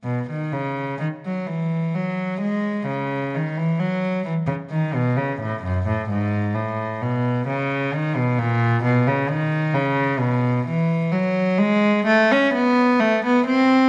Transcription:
\new Staff \with { instrumentName = "Cello" } { \clef bass \time 3/4 \key cis \minor \tempo 4 = 65 b,16 dis16 cis8 dis16 fis16 e8 fis8 gis8 | cis8 dis16 e16 fis8 e16 cis16 dis16 b,16 cis16 a,16 | fis,16 a,16 gis,8 a,8 b,8 cis8 dis16 b,16 | ais,8 b,16 cis16 dis8 cis8 b,8 e8 |
\key b \dorian fis8 gis8 a16 cis'16 b8 a16 b16 c'8 | }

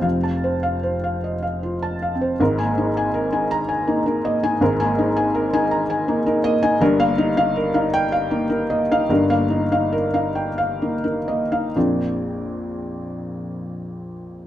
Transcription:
<<
  \new Staff \with { instrumentName = "Felt piano" } { \time 3/4 \key bes \major \tempo 4 = 77 <c'' f''>16 a''16 c''16 f''16 c''16 f''16 ees''16 f''16 f'16 a''16 f''16 c''16 | bes'16 aes''16 ees'16 aes''16 bes'16 aes''8 aes''16 ees'16 bes'16 ees''16 aes''16 | bes'16 aes''16 ees'16 aes''16 bes'16 aes''16 bes''16 aes''16 ees'16 bes'16 ees''16 aes''16 | bes'16 f''16 ees'16 f''16 bes'16 f''8 f''16 ees'16 bes'16 ees''16 f''16 |
bes'16 f''16 ees'16 f''16 bes'16 f''16 g''16 f''16 ees'16 bes'16 ees''16 f''16 | r2. | }
  \new Staff \with { instrumentName = "Felt piano" } { \time 3/4 \key bes \major << { r2. | r4. bes''16 r4 r16 | r2. | r4. g''16 r4 r16 |
r2. | <bes,, f, f bes c' d'>2. | } \\ { <f,, f, c'>2~ \tuplet 3/2 { <f,, f, c'>4 c'8 } | <aes,, aes,>16 bes8 r8 ees'8 r16 bes16 ees'16 bes16 ees'16 | <aes,, aes,>16 bes8 r8 ees'8 r16 bes16 ees'16 bes16 ees'16 | <g,, g,>16 bes8 ees'16 r16 ees'8 r16 bes16 ees'16 bes16 ees'16 |
<g,, g,>16 bes8 ees'16 r16 ees'8 r16 bes16 ees'16 bes16 ees'16 | r2. | } >> }
>>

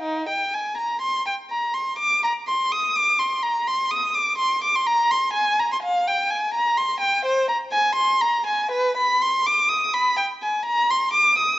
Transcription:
\new Staff \with { instrumentName = "Violin" } { \time 12/8 \key c \minor \tempo 4. = 83 ees'8 g''8 aes''8 bes''8 c'''8 g''8 bes''8 c'''8 d'''8 bes''8 c'''8 ees'''8 | d'''8 c'''8 bes''8 c'''8 ees'''8 d'''8 c'''8 d'''16 c'''16 bes''8 c'''8 aes''8 bes''16 c'''16 | f''8 g''8 aes''8 bes''8 c'''8 g''8 c''8 bes''8 aes''8 c'''8 bes''8 aes''8 | b'8 b''8 c'''8 d'''8 ees'''8 b''8 g''8 aes''8 bes''8 c'''8 d'''8 ees'''8 | }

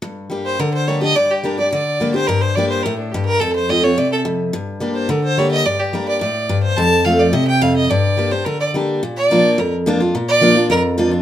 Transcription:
<<
  \new Staff \with { instrumentName = "Fiddle" } { \time 4/4 \key g \minor \tempo 4 = 214 r4. c''8 bes'8 c''8 cis''8 ees''8 | d''8 g'8 bes'8 d''8 d''4. c''8 | bes'8 c''8 d''8 c''8 bes'8 d'8 g'8 bes'8 | a'8 c''8 ees''8 cis''8 d''8 a'8 r4 |
r4. c''8 bes'8 c''8 cis''8 ees''8 | d''8 g'8 bes'8 d''8 d''4. c''8 | a''4 f''8 d''8 ees''8 g''8 f''8 ees''8 | d''4. c''8 bes'8 d''8 r4 |
r8 d''4. bes'8 r4. | r8 d''4. bes'8 r4. | }
  \new Staff \with { instrumentName = "Steel-string acoustic guitar" } { \time 4/4 \key g \minor << { r4 <g bes d' g'>4 r4 <g bes d' g'>8 <d' g'>8 | r4 <g bes d' g'>8 g'8 r4 <g bes d' g'>8 <d' g'>8 | r4 <g bes d' g'>4 r2 | r4 <f a c' f'>8 <c' f'>8 r2 |
r4 <g bes d' g'>4 r4 <g bes d' g'>4 | r4 <g bes d' g'>4 r2 | r4 <f a c' f'>4 r2 | r4 <g bes d' g'>8 <d' g'>8 r4 <g bes d' g'>4 |
r4 <f bes d' f'>4 r4 <f bes d' f'>8 <d' f'>8 | r4 <f bes d' f'>8 <d' f'>8 r4 <f bes d' f'>8 <d' f'>8 | } \\ { g,2 d2 | g,2 d2 | g,2 a,4 g,4 | f,2 c4 f,4 |
g,2 d2 | g,2 a,4 g,4 | f,2 c4 f,4 | g,2 d2 |
bes,2 f,2 | bes,2 f,2 | } >> }
>>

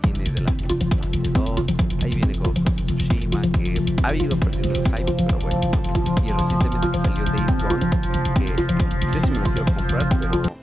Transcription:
<<
  \new Staff \with { instrumentName = "Synth arpeggio sound" } { \clef bass \time 4/4 \key c \phrygian \tempo 4 = 137 f16 r8. c'16 r16 f'16 f16 f16 r8. c'16 r16 f'16 f16 | f16 r8. c'16 r16 f'16 f16 f16 r8. c'16 r16 f'16 f16 | f16 r8. c'16 r16 f'16 f16 f16 r8. c'16 r16 f'16 f16 | f16 r8. c'16 r16 f'16 f16 f16 r8. c'16 r16 f'16 f16 |
f16 r8. c'16 r16 f'16 f16 f16 r8. c'16 r16 f'16 f16 | f16 r8. c'16 r16 f'16 f16 f16 r8. c'16 r16 f'16 f16 | }
  \new Staff \with { instrumentName = "Synth drone" } { \clef bass \time 4/4 \key c \phrygian f1~ | f1~ | f1~ | f1~ |
f1~ | f1 | }
  \new Staff \with { instrumentName = "808-style bass" } { \clef bass \time 4/4 \key c \phrygian r16 f,,16 f,,16 f,,16 r16 f,,16 f,,16 f,,16 r16 f,,16 f,,16 f,,16 r16 f,,16 f,,16 f,,16 | r16 f,,16 f,,16 f,,16 r16 f,,16 f,,16 f,,16 r16 f,,16 f,,16 f,,16 r16 f,,16 f,,16 f,,16 | r16 f,,16 f,,16 f,,16 r16 f,,16 f,,16 f,,16 r16 f,,16 f,,16 f,,16 r16 f,,16 f,,16 f,,16 | r16 f,,16 f,,16 f,,16 r16 f,,16 f,,16 f,,16 r16 f,,16 f,,16 f,,16 r16 f,,16 f,,16 f,,16 |
r16 f,,16 f,,16 f,,16 r16 f,,16 f,,16 f,,16 r16 f,,16 f,,16 f,,16 r16 f,,16 f,,16 f,,16 | r16 f,,16 f,,16 f,,16 r16 f,,16 f,,16 f,,16 r16 f,,16 f,,16 f,,16 r16 f,,16 f,,16 f,,16 | }
  \new DrumStaff \with { instrumentName = "Drums" } \drummode { \time 4/4 <hh bd>16 hh16 hh16 hh16 <hh bd>16 hh16 hh16 hh16 <hh bd>16 hh16 hh16 hh16 <hh bd>16 hh16 hh16 hh16 | <hh bd>16 hh16 hh16 hh16 <hh bd>16 hh16 <hh bd>16 hh16 <hh bd>16 hh16 hh16 hh16 <hh bd>16 hh16 hh16 hh16 | <hh bd>16 hh16 hh16 hh16 <hh bd>16 hh16 hh16 hh16 <hh bd>16 hh16 hh16 hh16 <hh bd>16 hh16 hh16 hh16 | <hh bd>16 hh16 hh16 hh16 <hh bd>16 hh16 <hh bd>16 hh16 <hh bd>16 hh16 hh16 hh16 <hh bd>16 hh16 hh16 hh16 |
<hh bd>16 hh16 hh16 hh16 <hh bd>16 hh16 hh16 hh16 <hh bd>16 hh16 hh16 hh16 <hh bd>16 hh16 hh16 hh16 | <hh bd>16 hh16 hh16 hh16 <hh bd>16 hh16 <hh bd>16 hh16 <hh bd>16 hh16 hh16 hh16 <hh bd>16 hh16 hh16 hh16 | }
>>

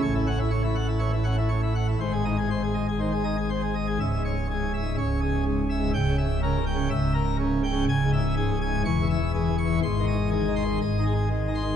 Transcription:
<<
  \new Staff \with { instrumentName = "Pipe organ" } { \time 4/4 \key cis \minor \tempo 4 = 123 cis''16 e'16 fis''16 e'16 cis''16 e'16 fis''16 e'16 cis''16 e'16 fis''16 e'16 cis''16 e'16 fis''16 e'16 | bis'16 gis'16 dis''16 gis'16 bis'16 gis'16 dis''16 gis'16 bis'16 gis'16 dis''16 gis'16 bis'16 gis'16 dis''16 gis'16 | e''8 cis''8 gis'8 e''8 cis''8 gis'8 gis,8 e''8 | g''8 e''8 ais'8 g''8 e''8 ais'8 r8 g''8 |
gis''8 e''8 gis'8 gis''8 cis'''8 e''8 gis'8 cis'''8 | bis''8 dis''8 gis'8 bis''8 dis''8 gis'8 r8 bis''8 | }
  \new Staff \with { instrumentName = "Pipe organ" } { \clef bass \time 4/4 \key cis \minor << { a,8 cis'16 r4 r16 e16 r16 cis'16 r4 r16 | gis,8 dis'16 r4 r16 dis16 r16 dis'16 r4 r16 | \tuplet 3/2 { cis,8 gis,8 r8 gis,8 r8 gis,8 } cis,4~ \tuplet 3/2 { cis,4 gis,8 } | \tuplet 3/2 { cis,8 cis8 r8 cis8 r8 cis8 } cis,4 \tuplet 3/2 { cis8 r8 cis8 } |
\tuplet 3/2 { cis,8 gis,8 r8 gis,8 r8 gis,8 e,8 e8 r8 e8 r8 e8 } | \tuplet 3/2 { gis,8 dis8 r8 dis8 dis'8 dis8 gis,8 dis'8 r8 dis8 dis'8 dis8 } | } \\ { a,,1 | gis,,1 | cis,,2 cis,,2 | cis,,2 cis,,2 |
cis,,2 e,,2 | gis,,2 gis,,2 | } >> }
>>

